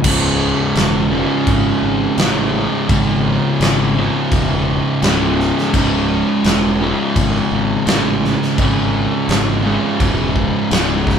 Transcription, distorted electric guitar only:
0.04 C#2 G#2 C#3
1.11 C#2 G#2 C#3
2.18 C#2 G#2 C#3
2.89 C#2 G#2 C#3
3.95 C#2 G#2 C#3
5.02 C#2 G#2 C#3
5.73 C#2 G#2 C#3
6.80 C#2 G#2 C#3
7.86 C#2 G#2 C#3
8.57 C#2 G#2 C#3
9.63 C#2 G#2 C#3
10.71 C#2 G#2 C#3

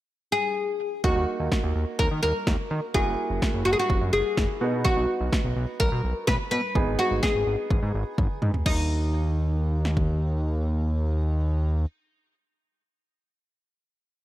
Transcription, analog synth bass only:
1.04 D#2
1.16 D#2
1.40 D#2
1.64 D#2
1.75 D#2
1.99 D#2
2.11 D#3
2.23 D#2
2.47 D#2
2.71 D#3
2.94 F#1
3.07 F#1
3.30 F#1
3.54 F#1
3.66 F#1
3.90 F#1
4.02 F#2
4.13 F#1
4.37 F#1
4.61 B2
4.97 B1
5.21 B1
5.44 B1
5.56 B1
5.80 B1
5.92 B2
6.04 B1
6.28 B1
6.52 B2
6.75 G#1
6.87 G#1
7.11 G#1
7.35 G#1
7.47 G#1
7.70 G#1
7.83 G#2
7.95 G#1
8.18 G#1
8.42 G#2
8.66 D#2

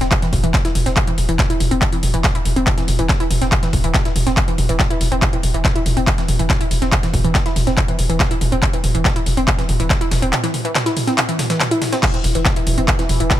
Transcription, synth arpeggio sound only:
0.01 C4
0.22 E3
0.44 E3
0.65 E4
0.86 C4
1.07 E3
1.29 E3
1.50 E4
1.71 C4
1.93 E3
2.14 E3
2.35 E4
2.56 C4
2.78 E3
2.99 E3
3.20 E4
3.42 C4
3.63 E3
3.84 E3
4.05 E4
4.27 C4
4.48 E3
4.69 E3
4.90 E4
5.12 C4
5.33 E3
5.54 E3
5.76 E4
5.97 C4
6.18 E3
6.39 E3
6.61 E4
6.82 C4
7.03 E3
7.25 E3
7.46 E4
7.67 C4
7.88 E3
8.10 E3
8.31 E4
8.52 C4
8.73 E3
8.95 E3
9.16 E4
9.37 C4
9.59 E3
9.80 E3
10.01 E4
10.22 C4
10.44 E3
10.65 E3
10.86 E4
11.07 C4
11.29 E3
11.50 E3
11.71 E4
11.93 C4
12.14 E3
12.35 E3
12.56 E4
12.78 C4
12.99 E3
13.20 E3

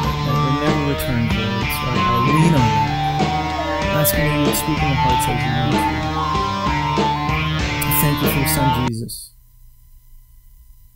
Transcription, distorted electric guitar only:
0.05 D3
0.67 D#3
1.31 G3
1.62 D3
1.94 F#3
2.24 D3
2.56 D3
3.19 D#3
3.82 G3
4.14 D3
4.77 D#3
5.08 D3
5.70 D#3
6.33 G3
6.66 D3
7.28 D#3
7.60 D3
8.23 D#3

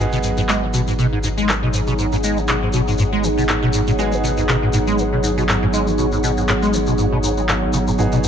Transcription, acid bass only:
0.13 B2
0.24 G#2
0.38 G#2
0.49 G#3
0.63 D#3
0.74 B2
0.88 G#2
0.99 B2
1.13 G#2
1.24 G#2
1.38 G#3
1.49 D#3
1.63 B2
1.74 G#2
1.88 B2
1.99 G#2
2.13 G#2
2.24 G#3
2.38 D#3
2.49 B2
2.63 G#2
2.74 B2
2.88 G#2
2.99 G#2
3.13 G#3
3.24 D#3
3.38 B2
3.49 G#2
3.63 B2
3.74 G#2
3.88 G#2
3.99 G#3
4.13 D#3
4.24 B2
4.38 G#2
4.49 B2
4.63 G#2
4.74 G#2
4.87 G#3
4.99 D#3
5.12 B2
5.24 G#2
5.37 B2
5.49 G#2
5.62 G#2
5.74 G#3
5.87 D#3
5.99 B2
6.12 G#2
6.23 B2
6.37 G#2
6.48 G#2
6.62 G#3
6.73 D#3
6.87 B2
6.98 G#2
7.12 B2
7.24 G#2
7.37 G#3
7.49 G#2
7.62 G#1
7.74 C#3
7.88 G#2
7.99 G#2
8.13 B2
8.24 G#2

